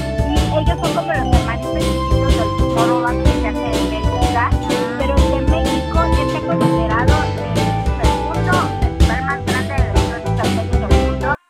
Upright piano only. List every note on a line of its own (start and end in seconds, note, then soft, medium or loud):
0.00 0.16 D3 medium
0.00 0.11 F#4 medium
0.00 0.11 A4 medium
0.00 0.11 D5 medium
0.18 0.32 F#4 medium
0.18 0.32 A4 medium
0.18 0.33 D5 medium
0.36 0.58 F#4 medium
0.36 0.59 A4 medium
0.36 0.60 D5 medium
0.66 0.80 F#4 medium
0.66 0.80 A4 medium
0.66 0.80 B4 medium
0.83 1.06 F#4 loud
0.83 1.07 A4 medium
0.83 1.07 D5 loud
1.14 1.77 C3 medium
1.14 1.51 E4 medium
1.14 1.52 G4 medium
1.14 1.20 B4 medium
1.22 1.55 C5 medium
1.62 1.76 E4 medium
1.62 1.76 G4 medium
1.62 1.77 C5 loud
1.79 2.02 E4 medium
1.79 2.03 G4 medium
1.79 2.03 C5 medium
2.09 2.24 E4 medium
2.09 2.24 G4 medium
2.09 2.24 C5 loud
2.28 2.51 E4 medium
2.28 2.51 G4 medium
2.28 2.52 C5 medium
2.58 2.72 E4 medium
2.58 2.72 G4 medium
2.58 2.72 C5 medium
2.76 2.98 E4 loud
2.76 2.99 G4 loud
2.76 2.99 C5 loud
3.07 3.20 E4 medium
3.07 3.21 G4 medium
3.07 3.21 C5 medium
3.25 4.00 B2 medium
3.25 3.47 D4 loud
3.25 3.47 F#4 loud
3.25 3.48 B4 loud
3.54 3.68 D4 loud
3.54 3.68 F#4 medium
3.54 3.69 B4 loud
3.71 3.94 D4 medium
3.71 3.95 F#4 medium
3.71 3.95 D5 medium
4.04 4.17 D4 medium
4.04 4.17 F#4 medium
4.04 4.18 B4 medium
4.21 4.43 D4 medium
4.21 4.44 F#4 medium
4.21 4.44 B4 medium
4.51 4.64 D4 medium
4.51 4.65 F#4 medium
4.51 4.65 B4 medium
4.69 4.91 D4 medium
4.69 4.91 F#4 medium
4.69 4.92 B4 loud
4.98 5.12 D4 medium
4.98 5.12 F#4 medium
4.98 5.12 B4 medium
5.16 5.91 C3 medium
5.16 5.38 E4 loud
5.16 5.39 A4 medium
5.16 5.39 C5 loud
5.46 5.60 E4 medium
5.46 5.60 A4 medium
5.46 5.61 C5 loud
5.64 5.86 E4 medium
5.64 5.87 A4 medium
5.64 5.87 C5 medium
5.95 6.08 E4 medium
5.95 6.08 A4 medium
5.95 6.09 C5 medium
6.12 6.35 E4 medium
6.12 6.35 A4 medium
6.12 6.36 C5 medium
6.41 6.55 E4 medium
6.41 6.56 A4 medium
6.41 6.56 C5 medium
6.59 6.82 E4 loud
6.59 6.82 A4 medium
6.59 6.83 C5 loud
6.89 7.03 E4 medium
6.89 7.04 A4 medium
6.89 7.04 C5 medium
7.07 7.83 G2 medium
7.07 7.30 A4 loud
7.07 7.30 B4 loud
7.07 7.30 D5 loud
7.07 7.31 G5 loud
7.36 7.50 A4 medium
7.36 7.51 B4 medium
7.36 7.51 D5 medium
7.36 7.51 E5 medium
7.54 7.77 A4 medium
7.54 7.77 B4 medium
7.54 7.78 D5 medium
7.54 7.78 G5 medium
7.85 7.99 A4 medium
7.85 7.99 B4 medium
7.85 7.99 D5 medium
7.85 8.00 G5 medium
8.03 8.26 A4 loud
8.03 8.26 B4 medium
8.03 8.26 D5 loud
8.03 8.27 A5 loud
8.33 8.47 A4 medium
8.33 8.47 B4 medium
8.33 8.47 D5 medium
8.33 8.48 F#5 medium
8.51 8.73 A4 medium
8.51 8.74 B4 medium
8.51 8.74 D5 medium
8.51 8.74 G5 medium
8.81 9.44 E3 medium
8.81 9.18 G4 medium
8.81 9.18 B4 medium
8.81 9.18 E5 medium
8.81 9.19 F#5 medium
9.29 9.42 G4 medium
9.29 9.43 B4 medium
9.29 9.43 E5 medium
9.29 9.43 F#5 medium
9.46 9.69 G4 medium
9.46 9.69 B4 medium
9.46 9.69 E5 medium
9.46 9.69 F#5 medium
9.76 9.90 G4 medium
9.76 9.90 B4 medium
9.76 9.90 E5 medium
9.76 9.91 F#5 medium
9.93 10.16 G4 loud
9.93 10.16 B4 loud
9.93 10.17 E5 loud
9.93 10.17 A5 loud
10.24 10.38 G4 medium
10.24 10.38 B4 medium
10.24 10.38 E5 medium
10.24 10.32 G5 loud
10.24 10.34 B5 medium
10.33 10.42 G5 medium
10.42 10.64 G4 medium
10.42 10.64 B4 medium
10.42 10.65 E5 medium
10.42 10.65 F#5 loud
10.71 10.85 G4 medium
10.71 10.85 B4 medium
10.71 10.86 E5 medium
10.71 10.86 F#5 loud
10.89 11.35 C3 medium
10.89 11.12 G4 loud
10.89 11.12 C5 loud
10.89 11.12 E5 loud
10.89 11.13 G5 loud
11.20 11.33 G4 medium
11.20 11.34 C5 medium
11.20 11.34 E5 medium
11.20 11.35 A5 loud